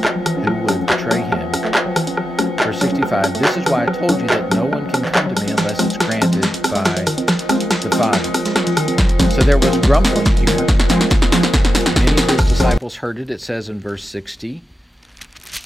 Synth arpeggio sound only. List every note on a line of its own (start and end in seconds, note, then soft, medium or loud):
0.05 0.11 F#4 medium
0.16 0.25 F#3 medium
0.26 0.33 E3 loud
0.37 0.41 C#4 medium
0.47 0.51 F#3 medium
0.69 0.75 C#4 medium
0.90 0.97 F#4 medium
1.11 1.18 F#3 medium
1.22 1.26 C#4 medium
1.32 1.36 A3 medium
1.54 1.60 C#4 medium
1.65 1.71 A3 loud
1.75 1.82 F#4 medium
1.86 1.95 F#3 medium
1.96 2.03 E3 loud
2.07 2.11 C#4 medium
2.17 2.21 F#3 medium
2.39 2.46 C#4 medium
2.60 2.67 F#4 medium
2.81 2.88 F#3 medium
2.92 2.96 C#4 medium
3.02 3.07 A3 medium
3.24 3.31 C#4 medium
3.35 3.41 A3 loud
3.45 3.52 F#4 medium
3.56 3.66 F#3 medium
3.66 3.73 E3 loud
3.77 3.81 C#4 medium
3.88 3.92 F#3 medium
4.09 4.16 C#4 medium
4.30 4.37 F#4 medium
4.51 4.58 F#3 medium
4.62 4.66 C#4 medium
4.73 4.77 A3 medium
4.94 5.01 C#4 loud
5.05 5.09 E3 medium
5.15 5.22 F#3 medium
5.26 5.33 F#3 loud
5.36 5.43 F#3 medium
5.48 5.57 C#4 medium
5.58 5.62 F3 medium
5.79 5.86 C4 medium
6.00 6.07 F4 medium
6.22 6.28 F3 medium
6.33 6.36 C4 medium
6.43 6.47 G#3 medium
6.64 6.71 C4 medium
6.75 6.82 G#3 loud
6.85 6.92 F4 medium
6.97 7.06 F3 medium
7.07 7.14 D#3 loud
7.18 7.22 C4 medium
7.28 7.32 F3 medium
7.49 7.56 C4 medium
7.71 7.77 F4 medium
7.92 7.99 F3 medium
8.03 8.07 C4 medium
8.13 8.17 G#3 medium
8.34 8.41 C4 medium
8.45 8.52 G#3 loud
8.56 8.63 F4 medium
8.67 8.76 F3 medium
8.77 8.84 D#3 loud
8.88 8.92 C4 medium
8.98 9.02 F3 medium
9.20 9.26 C4 medium
9.41 9.48 F4 medium
9.62 9.69 F3 medium
9.73 9.77 C4 medium
9.83 9.87 G#3 medium
10.05 10.11 C4 medium
10.16 10.22 G#3 loud
10.26 10.33 F4 medium
10.37 10.46 F3 medium
10.47 10.54 D#3 loud
10.58 10.62 C4 medium
10.68 10.73 F3 medium
10.90 10.97 C4 medium
11.11 11.18 F4 medium
11.32 11.39 F3 medium
11.43 11.47 C4 medium
11.54 11.58 G#3 medium
11.75 11.82 G3 loud
11.86 11.92 F3 medium
11.96 12.06 F3 medium
12.07 12.14 G#3 medium
12.17 12.24 F3 medium
12.28 12.35 C4 loud
12.39 12.43 F3 medium
12.60 12.67 C4 medium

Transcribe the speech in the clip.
who would betray him. Verse 65 This is why I told you that no one can come to me unless it's granted by the Father. So there was grumbling here. Many of his disciples heard it, it says in verse 60.